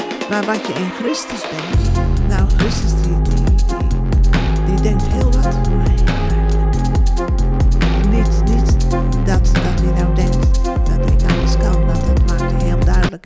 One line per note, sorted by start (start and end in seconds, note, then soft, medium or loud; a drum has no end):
0.00 0.82 F2 medium
0.00 0.82 F3 medium
0.00 0.82 G#3 medium
0.00 0.84 F4 medium
0.00 noise sweep medium
0.00 riser medium
0.11 0.20 C4 medium
0.11 snare medium
0.21 0.31 C5 medium
0.21 snare medium
0.21 closed hi-hat medium
0.21 shaker medium
0.33 0.41 C4 medium
0.33 snare medium
0.33 closed hi-hat soft
0.43 0.53 C4 medium
0.43 snare loud
0.54 0.63 C4 medium
0.54 snare medium
0.54 shaker medium
0.65 0.74 A#4 loud
0.65 snare loud
0.65 open hi-hat medium
0.76 0.85 C4 medium
0.76 snare medium
0.76 closed hi-hat soft
0.86 0.96 C4 medium
0.98 1.07 C4 medium
1.08 1.18 C5 medium
1.19 1.28 C4 medium
1.30 1.39 C4 medium
1.30 snare medium
1.41 1.50 D#5 medium
1.41 snare medium
1.52 1.61 C4 medium
1.59 snare loud
1.63 1.72 C4 medium
1.73 2.15 F1 loud
1.73 13.09 F3 medium
1.73 13.09 C4 medium
1.73 13.09 G4 medium
1.73 8.67 G#4 medium
1.73 kick loud
1.73 closed hi-hat medium
1.73 crash loud
1.73 sub drop medium
1.85 shaker medium
1.95 2.01 F3 medium
1.95 2.01 C4 medium
1.95 2.01 F4 loud
1.95 closed hi-hat medium
1.95 shaker soft
2.17 2.80 D#1 medium
2.17 closed hi-hat medium
2.39 kick loud
2.39 open hi-hat medium
2.50 shaker medium
2.60 snare loud
2.60 clap loud
2.60 closed hi-hat medium
2.82 3.24 G#1 medium
2.82 closed hi-hat medium
3.04 closed hi-hat medium
3.25 3.46 F1 loud
3.25 open hi-hat medium
3.31 closed hi-hat medium
3.37 closed hi-hat soft
3.37 shaker medium
3.47 kick loud
3.47 closed hi-hat medium
3.59 shaker medium
3.69 3.75 F3 medium
3.69 3.75 C4 medium
3.69 3.75 F4 medium
3.69 closed hi-hat medium
3.69 shaker medium
3.80 kick medium
3.91 4.33 F1 loud
3.91 closed hi-hat medium
4.12 kick loud
4.12 open hi-hat medium
4.24 shaker medium
4.34 4.44 D#1 medium
4.34 snare loud
4.34 clap medium
4.34 closed hi-hat medium
4.46 5.09 G#1 loud
4.56 closed hi-hat medium
4.78 closed hi-hat medium
4.99 open hi-hat medium
5.05 closed hi-hat medium
5.11 5.20 C2 loud
5.11 closed hi-hat soft
5.21 5.63 F1 loud
5.21 kick loud
5.21 closed hi-hat medium
5.33 shaker medium
5.43 5.49 F3 loud
5.43 5.49 C4 medium
5.43 5.49 F4 loud
5.43 closed hi-hat medium
5.43 shaker medium
5.65 6.28 D#1 loud
5.65 closed hi-hat medium
5.86 kick loud
5.86 open hi-hat medium
5.98 shaker medium
6.08 snare loud
6.08 clap medium
6.08 closed hi-hat medium
6.30 6.72 G#1 loud
6.30 closed hi-hat medium
6.52 closed hi-hat medium
6.73 6.93 F1 loud
6.73 open hi-hat medium
6.79 closed hi-hat medium
6.85 closed hi-hat soft
6.85 shaker medium
6.95 kick loud
6.95 closed hi-hat medium
7.06 shaker medium
7.17 7.23 F3 medium
7.17 7.23 C4 medium
7.17 7.23 F4 medium
7.17 closed hi-hat soft
7.17 shaker medium
7.28 kick medium
7.39 7.80 F1 loud
7.39 closed hi-hat medium
7.60 kick loud
7.60 open hi-hat medium
7.72 shaker medium
7.82 8.46 G#1 loud
7.82 snare loud
7.82 clap medium
7.82 closed hi-hat medium
8.04 closed hi-hat medium
8.15 8.21 F3 medium
8.15 8.21 C4 medium
8.15 8.21 F4 loud
8.25 closed hi-hat medium
8.47 8.67 G#1 loud
8.47 open hi-hat medium
8.53 closed hi-hat medium
8.59 closed hi-hat soft
8.69 9.11 F1 loud
8.69 13.09 C5 medium
8.69 kick loud
8.69 closed hi-hat medium
8.80 shaker medium
8.91 8.97 F3 loud
8.91 8.97 C4 medium
8.91 8.97 F4 loud
8.91 closed hi-hat medium
8.91 shaker medium
9.12 9.76 D#1 loud
9.12 closed hi-hat medium
9.34 kick loud
9.34 open hi-hat medium
9.46 shaker medium
9.56 snare loud
9.56 clap medium
9.56 closed hi-hat medium
9.78 10.19 G#1 loud
9.78 closed hi-hat medium
9.99 closed hi-hat medium
10.21 10.41 F1 loud
10.21 open hi-hat medium
10.27 closed hi-hat medium
10.33 closed hi-hat soft
10.33 shaker medium
10.43 kick loud
10.43 closed hi-hat medium
10.54 shaker medium
10.65 10.71 F3 medium
10.65 10.71 C4 medium
10.65 10.71 F4 loud
10.65 closed hi-hat medium
10.65 shaker medium
10.76 kick medium
10.86 11.28 F1 loud
10.86 closed hi-hat medium
11.08 kick loud
11.08 open hi-hat medium
11.19 shaker medium
11.30 11.39 D#1 medium
11.30 snare loud
11.30 clap medium
11.30 closed hi-hat medium
11.41 12.05 G#1 loud
11.52 closed hi-hat medium
11.73 closed hi-hat medium
11.95 open hi-hat loud
12.01 closed hi-hat medium
12.06 12.15 C2 loud
12.06 closed hi-hat soft
12.17 12.59 F1 loud
12.17 kick loud
12.17 closed hi-hat medium
12.28 shaker medium
12.38 12.45 F3 loud
12.38 12.45 C4 medium
12.38 12.45 F4 loud
12.38 closed hi-hat medium
12.38 shaker medium
12.60 13.09 D#1 loud
12.60 closed hi-hat medium
12.82 kick loud
12.82 open hi-hat medium
12.93 shaker medium
13.04 snare loud
13.04 clap medium
13.04 closed hi-hat medium